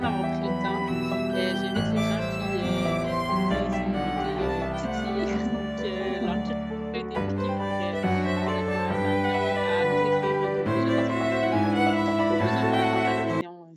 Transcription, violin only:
0, 0, Header, 1, 2, 480
1, 0, Start_track
1, 0, Key_signature, 1, "major"
1, 0, Tempo, 436047
1, 26, Time_signature, 4, 2, 24, 8
1, 4827, Tempo, 461894
1, 7707, Tempo, 436364
1, 14586, End_track
2, 0, Start_track
2, 0, Title_t, "Violin"
2, 0, Program_c, 0, 40
2, 8, Note_on_c, 0, 79, 109
2, 458, Note_off_c, 0, 79, 0
2, 481, Note_on_c, 0, 83, 109
2, 966, Note_on_c, 0, 88, 119
2, 983, Note_off_c, 0, 83, 0
2, 1445, Note_off_c, 0, 88, 0
2, 1452, Note_on_c, 0, 91, 117
2, 1921, Note_off_c, 0, 91, 0
2, 1925, Note_on_c, 0, 90, 121
2, 2013, Note_off_c, 0, 90, 0
2, 2163, Note_on_c, 0, 86, 115
2, 2405, Note_off_c, 0, 86, 0
2, 2413, Note_on_c, 0, 88, 114
2, 2878, Note_off_c, 0, 88, 0
2, 2885, Note_on_c, 0, 86, 115
2, 3362, Note_off_c, 0, 86, 0
2, 3369, Note_on_c, 0, 84, 127
2, 3845, Note_off_c, 0, 84, 0
2, 3854, Note_on_c, 0, 74, 121
2, 3942, Note_off_c, 0, 74, 0
2, 4098, Note_on_c, 0, 76, 103
2, 4186, Note_off_c, 0, 76, 0
2, 4334, Note_on_c, 0, 78, 108
2, 4717, Note_on_c, 0, 79, 90
2, 4734, Note_off_c, 0, 78, 0
2, 4816, Note_off_c, 0, 79, 0
2, 4823, Note_on_c, 0, 81, 102
2, 5171, Note_off_c, 0, 81, 0
2, 5185, Note_on_c, 0, 79, 90
2, 5282, Note_off_c, 0, 79, 0
2, 5288, Note_on_c, 0, 78, 103
2, 5645, Note_off_c, 0, 78, 0
2, 5660, Note_on_c, 0, 76, 90
2, 5762, Note_off_c, 0, 76, 0
2, 5768, Note_on_c, 0, 74, 98
2, 7435, Note_off_c, 0, 74, 0
2, 7697, Note_on_c, 0, 71, 107
2, 7784, Note_off_c, 0, 71, 0
2, 7942, Note_on_c, 0, 72, 103
2, 8178, Note_off_c, 0, 72, 0
2, 8185, Note_on_c, 0, 74, 106
2, 8544, Note_off_c, 0, 74, 0
2, 8561, Note_on_c, 0, 76, 99
2, 8664, Note_on_c, 0, 78, 107
2, 8681, Note_off_c, 0, 76, 0
2, 8908, Note_off_c, 0, 78, 0
2, 8915, Note_on_c, 0, 76, 112
2, 9152, Note_off_c, 0, 76, 0
2, 9158, Note_on_c, 0, 74, 105
2, 9246, Note_off_c, 0, 74, 0
2, 9400, Note_on_c, 0, 81, 101
2, 9622, Note_off_c, 0, 81, 0
2, 9628, Note_on_c, 0, 79, 115
2, 10001, Note_on_c, 0, 78, 116
2, 10017, Note_off_c, 0, 79, 0
2, 10109, Note_on_c, 0, 76, 116
2, 10125, Note_off_c, 0, 78, 0
2, 10344, Note_on_c, 0, 74, 109
2, 10361, Note_off_c, 0, 76, 0
2, 10585, Note_off_c, 0, 74, 0
2, 10592, Note_on_c, 0, 71, 114
2, 11297, Note_off_c, 0, 71, 0
2, 11558, Note_on_c, 0, 72, 117
2, 11781, Note_off_c, 0, 72, 0
2, 11792, Note_on_c, 0, 74, 111
2, 12029, Note_off_c, 0, 74, 0
2, 12042, Note_on_c, 0, 76, 117
2, 12405, Note_on_c, 0, 78, 112
2, 12422, Note_off_c, 0, 76, 0
2, 12510, Note_on_c, 0, 80, 127
2, 12527, Note_off_c, 0, 78, 0
2, 12751, Note_off_c, 0, 80, 0
2, 12758, Note_on_c, 0, 78, 126
2, 12984, Note_off_c, 0, 78, 0
2, 12991, Note_on_c, 0, 76, 119
2, 13241, Note_on_c, 0, 83, 114
2, 13257, Note_off_c, 0, 76, 0
2, 13466, Note_on_c, 0, 81, 127
2, 13482, Note_off_c, 0, 83, 0
2, 13826, Note_off_c, 0, 81, 0
2, 13832, Note_on_c, 0, 79, 124
2, 13941, Note_on_c, 0, 78, 122
2, 13958, Note_off_c, 0, 79, 0
2, 14183, Note_on_c, 0, 76, 124
2, 14200, Note_off_c, 0, 78, 0
2, 14422, Note_off_c, 0, 76, 0
2, 14428, Note_on_c, 0, 72, 120
2, 14586, Note_off_c, 0, 72, 0
2, 14586, End_track
0, 0, End_of_file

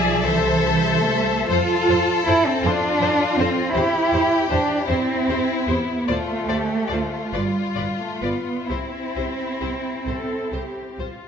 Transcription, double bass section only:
0, 0, Header, 1, 2, 480
1, 0, Start_track
1, 0, Key_signature, 0, "major"
1, 0, Tempo, 782269
1, 390, Tempo, 853485
1, 869, Time_signature, 6, 3, 24, 8
1, 870, Tempo, 753769
1, 2790, Tempo, 801068
1, 4230, Tempo, 864553
1, 4710, Tempo, 921659
1, 6536, End_track
2, 0, Start_track
2, 0, Title_t, "Double bass section"
2, 0, Program_c, 0, 48
2, 0, Note_on_c, 0, 35, 65
2, 128, Note_off_c, 0, 35, 0
2, 145, Note_on_c, 0, 36, 68
2, 867, Note_on_c, 0, 41, 66
2, 870, Note_off_c, 0, 36, 0
2, 918, Note_off_c, 0, 41, 0
2, 1120, Note_on_c, 0, 41, 57
2, 1171, Note_off_c, 0, 41, 0
2, 1359, Note_on_c, 0, 41, 59
2, 1410, Note_off_c, 0, 41, 0
2, 1597, Note_on_c, 0, 41, 62
2, 1648, Note_off_c, 0, 41, 0
2, 1834, Note_on_c, 0, 41, 53
2, 1885, Note_off_c, 0, 41, 0
2, 2073, Note_on_c, 0, 41, 52
2, 2124, Note_off_c, 0, 41, 0
2, 2309, Note_on_c, 0, 40, 59
2, 2360, Note_off_c, 0, 40, 0
2, 2548, Note_on_c, 0, 40, 53
2, 2599, Note_off_c, 0, 40, 0
2, 2789, Note_on_c, 0, 40, 57
2, 2837, Note_off_c, 0, 40, 0
2, 3021, Note_on_c, 0, 40, 56
2, 3069, Note_off_c, 0, 40, 0
2, 3259, Note_on_c, 0, 40, 49
2, 3307, Note_off_c, 0, 40, 0
2, 3492, Note_on_c, 0, 40, 47
2, 3540, Note_off_c, 0, 40, 0
2, 3735, Note_on_c, 0, 38, 52
2, 3783, Note_off_c, 0, 38, 0
2, 3972, Note_on_c, 0, 38, 44
2, 4020, Note_off_c, 0, 38, 0
2, 4225, Note_on_c, 0, 38, 44
2, 4270, Note_off_c, 0, 38, 0
2, 4460, Note_on_c, 0, 31, 48
2, 4504, Note_off_c, 0, 31, 0
2, 4705, Note_on_c, 0, 31, 42
2, 4747, Note_off_c, 0, 31, 0
2, 4943, Note_on_c, 0, 31, 38
2, 4985, Note_off_c, 0, 31, 0
2, 5187, Note_on_c, 0, 36, 39
2, 5229, Note_off_c, 0, 36, 0
2, 5436, Note_on_c, 0, 36, 38
2, 5478, Note_off_c, 0, 36, 0
2, 5669, Note_on_c, 0, 36, 36
2, 5711, Note_off_c, 0, 36, 0
2, 5906, Note_on_c, 0, 36, 39
2, 5947, Note_off_c, 0, 36, 0
2, 6144, Note_on_c, 0, 36, 32
2, 6185, Note_off_c, 0, 36, 0
2, 6385, Note_on_c, 0, 36, 33
2, 6426, Note_off_c, 0, 36, 0
2, 6536, End_track
0, 0, End_of_file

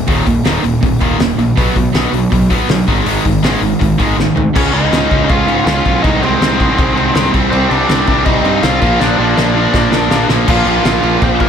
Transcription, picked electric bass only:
0, 0, Header, 1, 2, 480
1, 0, Start_track
1, 0, Tempo, 371287
1, 103, Time_signature, 4, 2, 24, 8
1, 14844, End_track
2, 0, Start_track
2, 0, Title_t, "Picked electric bass"
2, 0, Program_c, 0, 34
2, 107, Note_on_c, 0, 27, 99
2, 259, Note_off_c, 0, 27, 0
2, 344, Note_on_c, 0, 27, 89
2, 497, Note_off_c, 0, 27, 0
2, 580, Note_on_c, 0, 27, 79
2, 734, Note_off_c, 0, 27, 0
2, 826, Note_on_c, 0, 27, 93
2, 979, Note_off_c, 0, 27, 0
2, 1066, Note_on_c, 0, 27, 83
2, 1219, Note_off_c, 0, 27, 0
2, 1305, Note_on_c, 0, 27, 82
2, 1459, Note_off_c, 0, 27, 0
2, 1546, Note_on_c, 0, 27, 81
2, 1700, Note_off_c, 0, 27, 0
2, 1786, Note_on_c, 0, 34, 86
2, 1940, Note_off_c, 0, 34, 0
2, 2033, Note_on_c, 0, 35, 92
2, 2185, Note_off_c, 0, 35, 0
2, 2273, Note_on_c, 0, 35, 81
2, 2425, Note_off_c, 0, 35, 0
2, 2506, Note_on_c, 0, 35, 83
2, 2661, Note_off_c, 0, 35, 0
2, 2745, Note_on_c, 0, 35, 90
2, 2901, Note_off_c, 0, 35, 0
2, 3000, Note_on_c, 0, 35, 87
2, 3304, Note_off_c, 0, 35, 0
2, 3474, Note_on_c, 0, 35, 80
2, 3627, Note_off_c, 0, 35, 0
2, 3719, Note_on_c, 0, 32, 89
2, 3871, Note_off_c, 0, 32, 0
2, 3948, Note_on_c, 0, 32, 101
2, 4104, Note_off_c, 0, 32, 0
2, 4205, Note_on_c, 0, 32, 93
2, 4355, Note_off_c, 0, 32, 0
2, 4427, Note_on_c, 0, 32, 88
2, 4583, Note_off_c, 0, 32, 0
2, 4670, Note_on_c, 0, 32, 91
2, 4825, Note_off_c, 0, 32, 0
2, 4928, Note_on_c, 0, 32, 88
2, 5078, Note_off_c, 0, 32, 0
2, 5166, Note_on_c, 0, 32, 84
2, 5316, Note_off_c, 0, 32, 0
2, 5387, Note_on_c, 0, 32, 79
2, 5544, Note_off_c, 0, 32, 0
2, 5632, Note_on_c, 0, 38, 79
2, 5787, Note_off_c, 0, 38, 0
2, 5893, Note_on_c, 0, 37, 96
2, 6070, Note_off_c, 0, 37, 0
2, 6118, Note_on_c, 0, 37, 89
2, 6301, Note_off_c, 0, 37, 0
2, 6356, Note_on_c, 0, 37, 80
2, 6540, Note_off_c, 0, 37, 0
2, 6604, Note_on_c, 0, 37, 93
2, 6785, Note_off_c, 0, 37, 0
2, 6844, Note_on_c, 0, 37, 93
2, 7025, Note_off_c, 0, 37, 0
2, 7070, Note_on_c, 0, 44, 81
2, 7256, Note_off_c, 0, 44, 0
2, 7316, Note_on_c, 0, 37, 88
2, 7500, Note_off_c, 0, 37, 0
2, 7569, Note_on_c, 0, 35, 84
2, 7748, Note_off_c, 0, 35, 0
2, 7809, Note_on_c, 0, 36, 94
2, 7988, Note_off_c, 0, 36, 0
2, 8028, Note_on_c, 0, 36, 89
2, 8215, Note_off_c, 0, 36, 0
2, 8276, Note_on_c, 0, 36, 90
2, 8641, Note_off_c, 0, 36, 0
2, 8767, Note_on_c, 0, 36, 95
2, 8946, Note_off_c, 0, 36, 0
2, 9003, Note_on_c, 0, 36, 80
2, 9184, Note_off_c, 0, 36, 0
2, 9234, Note_on_c, 0, 36, 86
2, 9418, Note_off_c, 0, 36, 0
2, 9489, Note_on_c, 0, 36, 91
2, 9667, Note_off_c, 0, 36, 0
2, 9720, Note_on_c, 0, 36, 98
2, 9902, Note_off_c, 0, 36, 0
2, 9962, Note_on_c, 0, 36, 93
2, 10143, Note_off_c, 0, 36, 0
2, 10202, Note_on_c, 0, 36, 94
2, 10383, Note_off_c, 0, 36, 0
2, 10440, Note_on_c, 0, 36, 89
2, 10621, Note_off_c, 0, 36, 0
2, 10675, Note_on_c, 0, 36, 93
2, 10858, Note_off_c, 0, 36, 0
2, 10913, Note_on_c, 0, 43, 83
2, 11097, Note_off_c, 0, 43, 0
2, 11159, Note_on_c, 0, 36, 88
2, 11340, Note_off_c, 0, 36, 0
2, 11400, Note_on_c, 0, 34, 89
2, 11580, Note_off_c, 0, 34, 0
2, 11637, Note_on_c, 0, 34, 100
2, 11818, Note_off_c, 0, 34, 0
2, 11872, Note_on_c, 0, 34, 82
2, 12055, Note_off_c, 0, 34, 0
2, 12120, Note_on_c, 0, 34, 87
2, 12481, Note_off_c, 0, 34, 0
2, 12591, Note_on_c, 0, 34, 83
2, 12774, Note_off_c, 0, 34, 0
2, 12840, Note_on_c, 0, 34, 83
2, 13019, Note_off_c, 0, 34, 0
2, 13070, Note_on_c, 0, 34, 84
2, 13252, Note_off_c, 0, 34, 0
2, 13304, Note_on_c, 0, 34, 85
2, 13488, Note_off_c, 0, 34, 0
2, 13547, Note_on_c, 0, 34, 105
2, 13708, Note_off_c, 0, 34, 0
2, 13780, Note_on_c, 0, 34, 91
2, 13943, Note_off_c, 0, 34, 0
2, 14025, Note_on_c, 0, 34, 89
2, 14186, Note_off_c, 0, 34, 0
2, 14256, Note_on_c, 0, 34, 93
2, 14419, Note_off_c, 0, 34, 0
2, 14501, Note_on_c, 0, 34, 95
2, 14663, Note_off_c, 0, 34, 0
2, 14741, Note_on_c, 0, 34, 87
2, 14844, Note_off_c, 0, 34, 0
2, 14844, End_track
0, 0, End_of_file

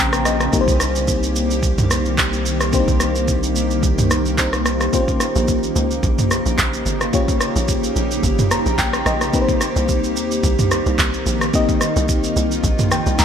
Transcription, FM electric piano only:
0, 0, Header, 1, 2, 480
1, 0, Start_track
1, 0, Tempo, 550459
1, 460, Time_signature, 4, 2, 24, 8
1, 11551, End_track
2, 0, Start_track
2, 0, Title_t, "FM electric piano"
2, 0, Program_c, 0, 5
2, 0, Control_c, 0, 64, 127
2, 0, Note_on_c, 0, 58, 76
2, 0, Note_on_c, 0, 60, 53
2, 0, Note_on_c, 0, 61, 71
2, 0, Note_on_c, 0, 65, 66
2, 0, Note_on_c, 0, 67, 69
2, 0, Note_on_c, 0, 72, 83
2, 0, Note_on_c, 0, 79, 73
2, 0, Note_on_c, 0, 82, 75
2, 206, Note_off_c, 0, 79, 0
2, 225, Note_on_c, 0, 75, 69
2, 423, Note_off_c, 0, 58, 0
2, 428, Note_off_c, 0, 65, 0
2, 430, Note_off_c, 0, 67, 0
2, 432, Note_off_c, 0, 72, 0
2, 446, Note_off_c, 0, 75, 0
2, 454, Note_off_c, 0, 61, 0
2, 456, Note_on_c, 0, 58, 75
2, 460, Note_off_c, 0, 60, 0
2, 460, Note_on_c, 0, 60, 68
2, 465, Note_on_c, 0, 63, 69
2, 469, Note_on_c, 0, 67, 68
2, 470, Control_c, 0, 64, 0
2, 472, Note_off_c, 0, 82, 0
2, 473, Note_on_c, 0, 70, 68
2, 529, Note_off_c, 0, 70, 0
2, 530, Note_on_c, 0, 72, 86
2, 645, Control_c, 0, 64, 127
2, 2343, Note_off_c, 0, 58, 0
2, 2345, Note_off_c, 0, 60, 0
2, 2348, Note_off_c, 0, 63, 0
2, 2350, Note_off_c, 0, 67, 0
2, 2376, Note_on_c, 0, 58, 74
2, 2380, Note_off_c, 0, 72, 0
2, 2380, Note_on_c, 0, 60, 68
2, 2384, Note_on_c, 0, 62, 54
2, 2389, Note_on_c, 0, 67, 70
2, 2393, Note_on_c, 0, 72, 83
2, 2441, Note_on_c, 0, 63, 68
2, 2445, Note_off_c, 0, 62, 0
2, 3789, Note_off_c, 0, 58, 0
2, 3792, Note_off_c, 0, 60, 0
2, 3796, Note_off_c, 0, 67, 0
2, 3798, Note_off_c, 0, 72, 0
2, 3814, Note_off_c, 0, 63, 0
2, 3820, Note_on_c, 0, 58, 59
2, 3823, Note_on_c, 0, 60, 52
2, 3825, Note_on_c, 0, 63, 51
2, 3826, Note_on_c, 0, 67, 52
2, 3829, Note_on_c, 0, 72, 63
2, 4285, Note_off_c, 0, 58, 0
2, 4290, Note_off_c, 0, 60, 0
2, 4296, Note_on_c, 0, 58, 78
2, 4298, Note_off_c, 0, 67, 0
2, 4300, Note_on_c, 0, 60, 55
2, 4302, Note_off_c, 0, 72, 0
2, 4303, Note_off_c, 0, 63, 0
2, 4304, Note_on_c, 0, 65, 68
2, 4309, Note_on_c, 0, 67, 69
2, 4313, Control_c, 0, 64, 0
2, 4313, Note_on_c, 0, 72, 85
2, 4357, Note_on_c, 0, 61, 68
2, 4363, Note_off_c, 0, 60, 0
2, 4441, Control_c, 0, 64, 127
2, 6183, Note_off_c, 0, 58, 0
2, 6187, Note_off_c, 0, 65, 0
2, 6190, Note_off_c, 0, 67, 0
2, 6192, Note_off_c, 0, 72, 0
2, 6210, Note_off_c, 0, 61, 0
2, 6215, Note_on_c, 0, 58, 76
2, 6220, Note_on_c, 0, 61, 69
2, 6224, Note_on_c, 0, 65, 71
2, 6229, Note_on_c, 0, 67, 70
2, 6233, Note_on_c, 0, 73, 84
2, 7425, Note_on_c, 0, 82, 69
2, 7646, Note_off_c, 0, 82, 0
2, 7665, Note_on_c, 0, 79, 76
2, 7886, Note_off_c, 0, 79, 0
2, 7905, Note_on_c, 0, 75, 68
2, 8103, Note_off_c, 0, 58, 0
2, 8105, Note_off_c, 0, 61, 0
2, 8107, Note_off_c, 0, 65, 0
2, 8110, Note_off_c, 0, 67, 0
2, 8112, Note_off_c, 0, 73, 0
2, 8126, Note_off_c, 0, 75, 0
2, 8137, Note_on_c, 0, 58, 79
2, 8142, Note_on_c, 0, 60, 71
2, 8146, Note_on_c, 0, 63, 70
2, 8150, Note_on_c, 0, 67, 69
2, 8153, Control_c, 0, 64, 0
2, 8155, Note_on_c, 0, 71, 67
2, 8210, Note_off_c, 0, 71, 0
2, 8211, Note_on_c, 0, 72, 80
2, 8317, Control_c, 0, 64, 127
2, 10024, Note_off_c, 0, 58, 0
2, 10026, Note_off_c, 0, 60, 0
2, 10028, Note_off_c, 0, 63, 0
2, 10030, Note_off_c, 0, 67, 0
2, 10058, Note_on_c, 0, 58, 77
2, 10061, Note_off_c, 0, 72, 0
2, 10061, Note_on_c, 0, 60, 70
2, 10066, Note_on_c, 0, 63, 73
2, 10071, Note_on_c, 0, 67, 71
2, 10075, Note_on_c, 0, 75, 88
2, 11265, Note_on_c, 0, 79, 71
2, 11486, Note_off_c, 0, 79, 0
2, 11506, Note_on_c, 0, 82, 77
2, 11551, Note_off_c, 0, 58, 0
2, 11551, Note_off_c, 0, 60, 0
2, 11551, Note_off_c, 0, 63, 0
2, 11551, Note_off_c, 0, 67, 0
2, 11551, Note_off_c, 0, 75, 0
2, 11551, Note_off_c, 0, 82, 0
2, 11551, End_track
0, 0, End_of_file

